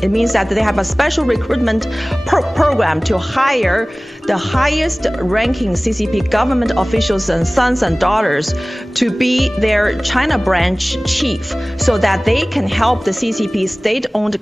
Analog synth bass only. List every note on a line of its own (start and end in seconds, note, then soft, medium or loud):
0.14 0.55 B1 medium
0.60 0.87 B1 loud
0.90 1.31 C2 loud
1.35 1.76 D2 loud
1.81 2.08 C2 loud
2.11 2.52 E2 loud
2.57 2.98 F#2 medium
3.02 3.29 E2 medium
4.54 4.95 B1 loud
4.99 5.40 A1 medium
5.44 5.72 A1 loud
5.75 6.16 B1 loud
6.20 6.61 C2 medium
6.66 6.93 B1 medium
6.96 7.37 G1 loud
7.41 7.82 A1 medium
7.87 8.14 G1 medium
9.38 9.79 C2 loud
9.84 10.25 B1 medium
10.29 10.57 B1 medium
10.60 11.01 C2 medium
11.05 11.46 D2 medium
11.51 11.78 C2 medium
11.81 12.22 E2 loud
12.26 12.67 F#2 medium
12.72 12.99 E2 loud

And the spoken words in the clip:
It means that they have a special recruitment pro- program to hire the highest ranking CCP government officials and sons and daughters to be their China branch chief so that they can help the CCP state owned